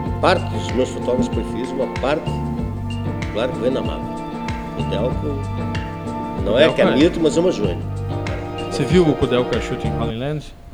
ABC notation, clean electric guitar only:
X:1
M:4/4
L:1/16
Q:"Swing 16ths" 1/4=95
K:Gm
V:1 name="Clean electric guitar"
[F,B,CA] z2 [F,B,CA]3 [F,B,CA]2 [F,B,CA]3 [F,B,CA]3 [F,B,CA]2 | [=E,B,DA] z2 [E,B,DA]3 [E,B,DA]2 [E,B,DA]3 [E,B,DA]3 [E,B,DA]2 | [=E,B,DA] z2 [E,B,DA]3 [E,B,DA]2 [E,B,DA]3 [E,B,DA]3 [E,B,DA]2 | [F,DEG] z2 [F,DEG]3 [F,DEG]2 [F,DEG]3 [F,DEG]3 [F,DEG]2 |]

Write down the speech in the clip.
parte dos meus fotógrafos preferidos, uma parte, claro que vem da Magro. O Delco não é canito, mas é uma joelho. Cara, Você viu o Kudelka Shooting Holy Land?